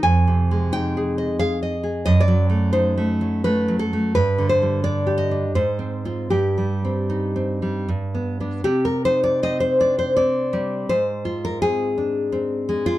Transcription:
\new Staff \with { instrumentName = "Nylon-string guitar" } { \time 3/4 \key c \minor \tempo 4 = 84 << { aes''4 g''4 f''4 | dis''16 d''8. c''8 r8 b'8 a'8 | b'8 c''8 d''8 ees''8 c''4 | g'2~ g'8 r8 |
g'16 bes'16 c''16 d''16 ees''16 c''16 d''16 c''16 d''4 | c''8. bes'16 aes'4.~ aes'16 f'16 | } \\ { \tuplet 3/2 { f,8 c8 aes8 ees'8 aes'8 ees''8 aes'8 ees''8 aes'8 } | \tuplet 3/2 { fis,8 fis8 a8 dis'8 a8 fis8 a8 fis8 a8 } | \tuplet 3/2 { g,8 d8 g8 d'8 g'8 d'8 aes,8 c'8 <c' f'>8 } | \tuplet 3/2 { g,8 g8 c'8 ees'8 c'8 g8 g,8 b8 <b d'>8 } |
c8 ees'8 c'8 d'8 c'8 g8 | aes,8 f'8 c'8 d'8 c'8 aes8 | } >> }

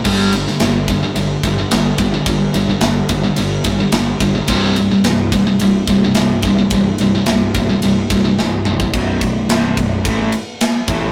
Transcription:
<<
  \new Staff \with { instrumentName = "Distorted electric guitar" } { \clef bass \time 4/4 \key b \phrygian \tempo 4 = 108 <g, d g>8 <g, d>16 <g, d>16 <g, d>8 <g, d>16 <g, d>16 <g, d>8 <g, d>16 <g, d>16 <g, d>8 <g, d>16 <g, d>16 | <g, d>8 <g, d>16 <g, d>16 <g, d>8 <g, d>16 <g, d>16 <g, d>8 <g, d>16 <g, d>16 <g, d>8 <g, d>16 <g, d>16 | <c, g, c>8 <c, g,>16 <c, g,>16 <c, g,>8 <c, g,>16 <c, g,>16 <c, g,>8 <c, g,>16 <c, g,>16 <c, g,>8 <c, g,>16 <c, g,>16 | <c, g,>8 <c, g,>16 <c, g,>16 <c, g,>8 <c, g,>16 <c, g,>16 <c, g,>8 <c, g,>16 <c, g,>16 <c, g,>8 <c, g,>16 <c, g,>16 |
<b,, fis, b,>8 <b,, fis,>8 <c, g, c>8 <b,, fis,>8 <a, e a>8 r4 <a, e a>8 | }
  \new Staff \with { instrumentName = "Distorted electric guitar" } { \clef bass \time 4/4 \key b \phrygian <g, d g>8 <g, d>16 <g, d>16 <g, d>8 <g, d>16 <g, d>16 <g, d>8 <g, d>16 <g, d>16 <g, d>8 <g, d>16 <g, d>16 | <g, d>8 <g, d>16 <g, d>16 <g, d>8 <g, d>16 <g, d>16 <g, d>8 <g, d>16 <g, d>16 <g, d>8 <g, d>16 <g, d>16 | <c, g, c>8 <c, g,>16 <c, g,>16 <c, g,>8 <c, g,>16 <c, g,>16 <c, g,>8 <c, g,>16 <c, g,>16 <c, g,>8 <c, g,>16 <c, g,>16 | <c, g,>8 <c, g,>16 <c, g,>16 <c, g,>8 <c, g,>16 <c, g,>16 <c, g,>8 <c, g,>16 <c, g,>16 <c, g,>8 <c, g,>16 <c, g,>16 |
r1 | }
  \new Staff \with { instrumentName = "Picked electric bass" } { \clef bass \time 4/4 \key b \phrygian g,,4 g,,4 g,,8 g,,8 g,,8 g,,8 | g,,8 g,,8 g,,8 g,,8 g,,8 g,,8 g,,8 g,,8 | c,,4 c,,4 c,,8 c,,8 c,,8 c,,8 | c,,8 c,,8 c,,8 c,,8 c,,8 c,,8 c,,8 c,,8 |
b,,,8 b,,,8 c,,8 b,,,8 a,,8 r4 a,,8 | }
  \new DrumStaff \with { instrumentName = "Drums" } \drummode { \time 4/4 <cymc bd>8 cymr16 sn16 <cymr sn>8 <bd cymr>8 cymr8 <bd cymr>8 <cymr sn>8 <bd cymr>8 | <bd cymr>8 cymr8 <cymr sn>8 <bd cymr>8 cymr8 <bd cymr>8 <cymr sn>8 <bd cymr>8 | <bd cymr>8 cymr8 <cymr sn>8 <bd cymr>8 cymr8 <bd cymr>8 <cymr sn>8 <bd cymr>8 | <bd cymr>8 cymr8 <cymr sn>8 <bd cymr>8 cymr8 <bd cymr>8 sn8 toml16 bd16 |
<bd cymr>8 <bd cymr>8 <cymr sn>8 <bd cymr>8 <bd cymr>8 cymr8 <cymr sn>8 <bd cymr>8 | }
>>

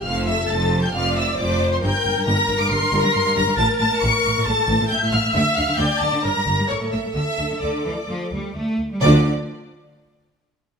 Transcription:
<<
  \new Staff \with { instrumentName = "Violin section" } { \time 4/4 \key d \minor \tempo 4 = 135 f'''8 e'''8 a'''8. g'''16 f'''8 e'''8 d'''8. c'''16 | g'''4 bes'''8. d''''16 c''''8. bes'''16 c''''8 bes'''8 | a'''8 a'''8 cis''''4 a'''4 g'''8 f'''8 | e'''8 f'''8 g'''8 a'''8 bes'''4 cis'''8 e'''8 |
e'''4 d'''2 r4 | d'''8 r2. r8 | }
  \new Staff \with { instrumentName = "Violin section" } { \time 4/4 \key d \minor f''8 e''8 a''8. g''16 f''8 e''8 d''8. c''16 | g''4 bes''8. d'''16 c'''8. bes''16 c'''8 bes''8 | a''8 a''8 cis'''4 a''4 g''8 f''8 | e''8 f''8 g''8 a''8 bes''4 cis''8 e''8 |
e''4 d''2 r4 | d''8 r2. r8 | }
  \new Staff \with { instrumentName = "Viola section" } { \time 4/4 \key d \minor a'2 d''4 c''4 | bes'1~ | bes'2 a'4 e''4~ | e''4 d''4 bes'4 a'4 |
a'2.~ a'8 r8 | <f d'>8 r2. r8 | }
  \new Staff \with { instrumentName = "Cello section" } { \clef bass \time 4/4 \key d \minor f,4 f,4 f,4 f,4 | g,16 r16 g,16 g,16 g,16 r16 g,16 g,16 g,16 g,16 g,16 g,16 g,16 g,16 g,16 g,16 | a,16 r16 a,16 a,16 a,16 r16 a,16 a,16 a,16 a,16 a,16 a,16 a,16 a,16 a,16 a,16 | d16 r16 d16 d16 d16 r16 d16 d16 g,16 g,16 g,16 g,16 a,16 a,16 a,16 a,16 |
d16 r16 d16 d16 d8 e8 f8 g8 a8. g16 | d8 r2. r8 | }
  \new Staff \with { instrumentName = "Double bass section" } { \clef bass \time 4/4 \key d \minor f,,4 f,,4 f,,4 f,,4 | g,,16 r16 g,,16 r16 g,,16 r16 g,,16 r16 g,,16 r16 g,,16 r16 g,,16 r16 g,,16 r16 | a,,16 r16 a,,16 r16 a,,16 r16 a,,16 r16 a,,16 r16 a,,16 r16 a,,16 r16 a,,16 r16 | d,16 r16 d,16 r16 d,16 r16 d,16 r16 g,,16 r16 g,,16 r16 a,,16 r16 a,,16 r16 |
d,16 r16 d,16 r16 d,16 r16 d,16 r16 d,16 r16 d,16 r16 d,16 r16 d,16 r16 | d,8 r2. r8 | }
>>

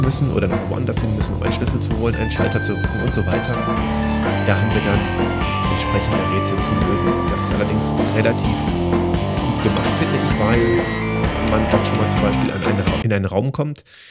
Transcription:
<<
  \new Staff \with { instrumentName = "Lead electric guitar" } { \time 4/4 \key d \minor \tempo 4 = 129 r1 | r8 a''8 g''2 g''8 d''8 | r8 a''8 g''2 f''8 d''8 | c''8 c''8 d''2. |
r1 | r8 <f'' a''>8 <f'' a''>8 <f'' a''>8 <a'' c'''>8 <a'' c'''>8 <a'' c'''>8 d'''8 | r1 | }
  \new Staff \with { instrumentName = "Overdriven electric guitar" } { \clef bass \time 4/4 \key d \minor r1 | r1 | <d, a, d>4 <g, d g>4 <d, a, d>8 <f, c f>4 <g, d g>8 | <d, a, d>4 <g, d g>4 <d, a, d>8 <f, c f>4 <g, d g>8 |
<d, a, d>4 <g, d g>4 <d, a, d>8 <f, c f>4 <g, d g>8 | <d, a, d>4 <g, d g>4 <d, a, d>8 <f, c f>8 <a, e a>4 | <d, a, d>4 <g, d g>4 <c g c'>8 r4 <d, a, d>8 | }
  \new Staff \with { instrumentName = "Picked electric bass" } { \clef bass \time 4/4 \key d \minor d,,4 g,,4 d,,8 f,,4 g,,8 | d,,4 g,,4 d,,8 f,,8 a,,4 | d,,4 g,,4 d,,8 f,,4 g,,8 | d,,4 g,,4 d,,8 f,,4 g,,8 |
d,,4 g,,4 d,,8 f,,4 g,,8 | d,,4 g,,4 d,,8 f,,8 a,,4 | d,,4 g,,4 c,8 r4 d,,8 | }
  \new DrumStaff \with { instrumentName = "Drums" } \drummode { \time 4/4 <hho bd>4 <hho sn>4 <hho bd>8 bd8 <hho sn>8 bd8 | <hho bd>4 <hho sn>4 <hho bd>16 sn16 bd8 <hho sn>8 sn16 sn16 | <hho bd>4 <hho sn>4 <hho bd>8 bd8 <hho sn>8 bd8 | <hho bd>4 <hho sn>4 <hho bd>8 bd8 <hho sn>8 bd16 sn16 |
<hho bd>4 <hho sn>4 <hho bd>16 sn16 bd8 <hho sn>8 bd16 sn16 | <hho bd>4 <hho sn>4 <hho bd>8 bd8 <hho sn>8. sn16 | <bd cymr>8 cymr8 <cymr sn>8 cymr8 <bd cymr>8 cymr8 <cymr sn>8 <bd cymr>8 | }
>>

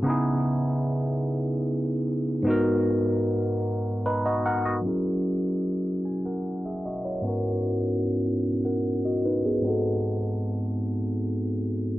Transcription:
\new Staff \with { instrumentName = "Tine electric piano" } { \time 6/8 \key gis \minor \tempo 4. = 50 << { r2. | r2 <dis' b'>16 <fis' dis''>16 <ais' fis''>16 <fis' dis''>16~ | <fis' dis''>16 r4 r16 gis''16 <ais' fis''>8 <gis' e''>16 <fis' dis''>16 <e' cis''>16~ | <e' cis''>16 r4. <ais' fis''>8 <fis' dis''>16 <dis' b'>16 <b gis'>16~ |
<b gis'>16 r2 r8. | } \\ { <cis b dis' e' gis'>2. | <gis, b dis' fis' ais'>2. | <fis cis' e' gis' ais'>2. | <gis, b cis' dis' fis' ais'>2. |
<gis, bis dis' fis' a'>2. | } >> }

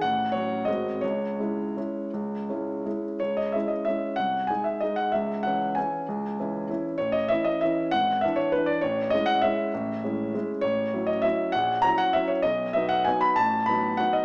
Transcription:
\new Staff \with { instrumentName = "Grand piano" } { \time 3/4 \key cis \minor \tempo 4 = 194 << { fis''4 cis''4 dis''4 | cis''2.~ | cis''2~ cis''8 r8 | cis''8 dis''8 e''8 dis''8 e''4 |
fis''4 gis''8 e''8 dis''8 fis''8 | e''4 fis''4 gis''4~ | gis''2~ gis''8 r8 | cis''8 dis''8 e''8 dis''8 e''4 |
fis''4 e''8 cis''8 b'8 d''8 | cis''4 dis''8 fis''8 e''4~ | e''2~ e''8 r8 | \key fis \dorian cis''4. dis''8 e''4 |
fis''4 ais''8 fis''8 e''8 cis''8 | dis''4 e''8 fis''8 gis''8 b''8 | a''4 b''4 fis''8 dis''8 | } \\ { a,,4 <fis cis' fis'>4 <gis,, gis bis fis'>4 | cis,4 <gis cis' e'>4 <gis cis' e'>4 | cis,4 <gis cis' e'>4 <gis cis' e'>4 | cis,4 <gis cis' e'>4 <gis cis' e'>4 |
bis,,4 <gis dis'>4 <gis dis'>4 | cis,4 <e cis' e'>4 <e cis' e'>4 | cis,4 <e cis' e'>4 <e cis' e'>4 | a,,4 <e cis' e'>4 <e cis' e'>4 |
gis,,4 <e d' e'>4 <e d' e'>4 | a,,4 <gis cis' e'>4 <gis cis' e'>4 | a,,4 <gis cis' e'>4 <gis cis' e'>4 | a,,4 <fis cis' e'>4 <fis cis' e'>4 |
ais,,4 <fis cis' e'>4 <fis cis' e'>4 | b,,4 <fis b dis'>4 <fis b dis'>4 | a,,4 <fis b dis'>4 <fis b dis'>4 | } >> }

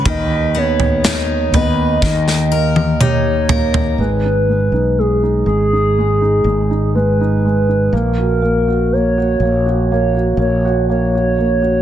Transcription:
<<
  \new Staff \with { instrumentName = "Soft synth lead" } { \time 4/4 \key gis \minor \tempo 4 = 61 dis''8 cis''4 dis''4. cis''4 | b'4 gis'8 gis'4. b'4 | ais'4 cis''4 cis''8 cis''8 cis''4 | }
  \new Staff \with { instrumentName = "Steel-string acoustic guitar" } { \time 4/4 \key gis \minor <dis b'>8 b8 dis'8 b'8 dis8 ais'8 dis'8 ais'8 | r1 | r1 | }
  \new Staff \with { instrumentName = "Grand piano" } { \time 4/4 \key gis \minor dis8 b8 dis8 b8 dis8 ais8 g'8 ais8 | gis16 dis'16 gis16 dis'16 gis16 dis'16 gis16 dis'16 gis16 dis'16 gis16 dis'16 gis16 dis'16 gis16 dis'16 | ais16 fis'16 ais16 fis'16 ais16 fis'16 ais16 fis'16 ais16 fis'16 ais16 fis'16 ais16 fis'16 ais16 fis'16 | }
  \new Staff \with { instrumentName = "Fretless electric bass" } { \clef bass \time 4/4 \key gis \minor dis,4. dis,8 dis,2 | gis,,8. b,,8. gis,,4 gis,,4. | ais,,4. ais,,4 ais,,4. | }
  \new DrumStaff \with { instrumentName = "Drums" } \drummode { \time 4/4 <bd tomfh>8. tomfh16 sn8 tomfh8 <bd sn>16 sn8 tommh16 toml8 tomfh16 tomfh16 | r4 r4 r4 r4 | r4 r4 r4 r4 | }
>>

